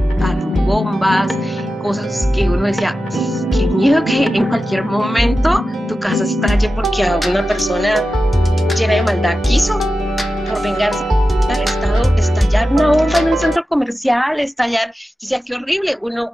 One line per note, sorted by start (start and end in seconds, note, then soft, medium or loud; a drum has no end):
0.00 0.51 E2 medium
0.00 0.51 D3 medium
0.00 0.17 E3 medium
0.00 1.09 E3 medium
0.00 0.18 G3 medium
0.00 0.55 G3 medium
0.00 6.44 G3 medium
0.00 0.19 B3 medium
0.00 0.20 D4 medium
0.00 0.63 D4 medium
0.00 0.58 E4 medium
0.00 0.18 F#4 medium
0.00 0.21 F#4 medium
0.00 0.51 F#4 medium
0.00 kick medium
0.17 0.51 E3 medium
0.17 0.52 G3 medium
0.17 0.52 B3 medium
0.17 0.53 D4 medium
0.17 0.63 F#4 medium
0.17 kick medium
0.21 0.53 F#4 medium
0.54 6.44 A2 medium
0.54 6.44 C3 medium
0.54 1.05 E3 medium
0.54 1.05 A3 medium
0.54 3.50 A3 medium
0.54 1.06 B3 medium
0.54 1.06 C4 medium
0.54 6.44 B4 medium
0.54 kick loud
0.58 1.07 G4 medium
0.93 1.66 G4 medium
1.09 2.44 E3 medium
1.09 2.44 A3 medium
1.09 2.45 B3 medium
1.09 2.46 C4 medium
1.14 2.46 G4 medium
1.30 2.02 C4 medium
1.30 cross-stick loud
1.67 2.40 G4 medium
2.03 2.76 C4 medium
2.22 kick medium
2.40 3.88 G4 medium
2.40 kick medium
2.77 4.24 C4 medium
2.77 cross-stick loud
3.13 3.47 E3 medium
3.13 3.48 A3 medium
3.13 3.48 B3 medium
3.13 3.49 C4 medium
3.13 6.10 B4 medium
3.17 3.49 G4 medium
3.50 4.01 E3 medium
3.50 4.02 A3 medium
3.50 6.48 A3 medium
3.50 4.02 B3 medium
3.50 4.03 C4 medium
3.50 kick loud
3.55 4.03 A4 medium
3.89 4.62 G4 medium
4.05 5.40 E3 medium
4.05 5.41 A3 medium
4.05 5.41 B3 medium
4.05 5.42 C4 medium
4.10 5.42 G4 medium
4.26 4.98 C4 medium
4.26 cross-stick loud
4.63 5.36 G4 medium
5.00 5.72 C4 medium
5.18 kick medium
5.37 6.48 G4 medium
5.37 kick medium
5.74 6.55 C4 medium
6.09 6.44 E3 medium
6.09 6.44 A3 medium
6.09 6.45 B3 medium
6.09 6.45 C4 medium
6.09 9.61 B4 medium
6.14 6.46 G4 medium
6.48 8.11 E1 loud
6.48 7.96 E3 medium
6.48 13.57 G3 medium
6.48 6.84 F#4 medium
6.48 12.37 F#5 medium
6.48 9.41 D6 medium
6.48 kick loud
6.48 closed hi-hat medium
6.66 7.22 G3 medium
6.84 7.39 F#4 medium
6.84 7.54 G4 loud
6.84 closed hi-hat medium
7.04 7.58 D4 medium
7.22 8.14 G3 medium
7.22 clap loud
7.22 closed hi-hat medium
7.40 7.76 F#4 medium
7.59 8.08 G3 medium
7.59 8.51 D4 medium
7.59 8.08 D4 medium
7.59 8.09 F#4 medium
7.59 closed hi-hat medium
7.78 7.95 F#4 medium
7.95 9.44 E3 medium
7.95 8.32 F#4 medium
7.95 8.14 B4 loud
7.95 closed hi-hat soft
8.13 8.32 E1 medium
8.13 8.70 G3 medium
8.13 8.71 A4 loud
8.13 kick medium
8.33 9.40 E2 loud
8.33 8.87 F#4 medium
8.33 kick medium
8.33 closed hi-hat soft
8.45 closed hi-hat medium
8.52 9.06 D4 medium
8.58 closed hi-hat medium
8.69 9.62 G3 medium
8.69 9.21 G4 medium
8.69 clap loud
8.69 closed hi-hat medium
8.89 9.25 F#4 medium
9.07 9.99 D4 medium
9.07 closed hi-hat medium
9.26 9.44 F#4 medium
9.44 11.07 E1 loud
9.44 10.92 E3 medium
9.44 12.37 G3 medium
9.44 12.37 D4 medium
9.44 9.80 F#4 medium
9.44 12.37 F#4 medium
9.44 12.38 E6 medium
9.44 kick loud
9.44 closed hi-hat medium
9.63 10.18 G3 medium
9.80 10.36 F#4 medium
9.80 10.51 G4 loud
9.80 closed hi-hat medium
10.00 10.54 D4 medium
10.18 11.11 G3 medium
10.18 clap loud
10.18 closed hi-hat medium
10.37 10.73 F#4 medium
10.55 11.47 D4 medium
10.55 open hi-hat medium
10.74 10.92 F#4 medium
10.91 13.57 E3 medium
10.91 11.28 F#4 medium
10.91 11.11 B4 loud
10.91 closed hi-hat medium
11.10 11.29 G1 loud
11.10 11.66 G3 medium
11.10 11.68 A4 loud
11.10 kick loud
11.30 11.83 E1 loud
11.30 11.84 F#4 medium
11.30 kick medium
11.30 closed hi-hat soft
11.42 closed hi-hat medium
11.48 12.02 D4 medium
11.54 closed hi-hat medium
11.66 12.40 G3 medium
11.66 12.18 G4 medium
11.66 clap loud
11.66 closed hi-hat medium
11.85 12.03 E1 loud
11.85 12.21 F#4 medium
11.85 kick medium
12.04 12.39 E2 loud
12.04 12.48 D4 medium
12.04 kick medium
12.04 closed hi-hat medium
12.22 12.48 F#4 medium
12.41 13.57 A1 loud
12.41 13.57 A3 medium
12.41 13.57 A4 medium
12.41 12.77 B4 medium
12.41 13.57 B5 medium
12.41 kick loud
12.41 closed hi-hat medium
12.59 13.14 C4 medium
12.77 13.27 G3 medium
12.77 13.27 B3 medium
12.77 13.28 C4 medium
12.77 13.33 B4 medium
12.77 13.15 E5 loud
12.77 closed hi-hat medium
12.96 13.52 G4 medium
13.13 13.57 C4 medium
13.13 13.31 D5 loud
13.13 clap loud
13.13 closed hi-hat medium
13.32 13.57 B4 medium
13.32 13.57 C5 medium
13.52 13.57 G4 medium
13.52 open hi-hat medium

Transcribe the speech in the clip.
carros, bombas, cosas que uno decía, qué miedo que en cualquier momento tu casa estalle porque a una persona llena de maldad quiso, por venganza al Estado, estallar una bomba en un centro comercial, estallar, yo decía, qué horrible, uno,